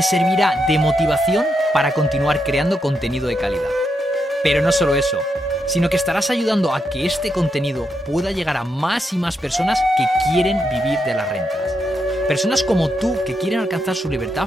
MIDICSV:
0, 0, Header, 1, 3, 480
1, 0, Start_track
1, 0, Tempo, 500000
1, 13868, End_track
2, 0, Start_track
2, 0, Title_t, "Native American-style wooden flute"
2, 0, Program_c, 0, 77
2, 0, Note_on_c, 0, 78, 92
2, 739, Note_off_c, 0, 78, 0
2, 739, Note_on_c, 0, 78, 75
2, 784, Note_on_c, 0, 76, 81
2, 793, Note_off_c, 0, 78, 0
2, 1291, Note_on_c, 0, 75, 77
2, 1305, Note_off_c, 0, 76, 0
2, 1762, Note_off_c, 0, 75, 0
2, 1762, Note_on_c, 0, 75, 52
2, 1846, Note_on_c, 0, 73, 79
2, 1860, Note_off_c, 0, 75, 0
2, 2899, Note_off_c, 0, 73, 0
2, 3157, Note_on_c, 0, 71, 65
2, 3693, Note_on_c, 0, 73, 86
2, 3707, Note_off_c, 0, 71, 0
2, 5664, Note_off_c, 0, 73, 0
2, 5673, Note_on_c, 0, 73, 64
2, 6393, Note_off_c, 0, 73, 0
2, 6393, Note_on_c, 0, 74, 64
2, 6595, Note_off_c, 0, 74, 0
2, 6595, Note_on_c, 0, 73, 64
2, 6806, Note_off_c, 0, 73, 0
2, 6806, Note_on_c, 0, 74, 64
2, 6998, Note_off_c, 0, 74, 0
2, 6998, Note_on_c, 0, 73, 64
2, 7711, Note_off_c, 0, 73, 0
2, 9150, Note_on_c, 0, 78, 94
2, 9930, Note_on_c, 0, 76, 77
2, 9944, Note_off_c, 0, 78, 0
2, 10213, Note_on_c, 0, 75, 82
2, 10228, Note_off_c, 0, 76, 0
2, 10893, Note_on_c, 0, 73, 72
2, 10907, Note_off_c, 0, 75, 0
2, 13868, Note_off_c, 0, 73, 0
2, 13868, End_track
3, 0, Start_track
3, 0, Title_t, "Glass harmonica"
3, 0, Program_c, 1, 92
3, 11003, Note_on_c, 1, 66, 53
3, 13868, Note_off_c, 1, 66, 0
3, 13868, End_track
0, 0, End_of_file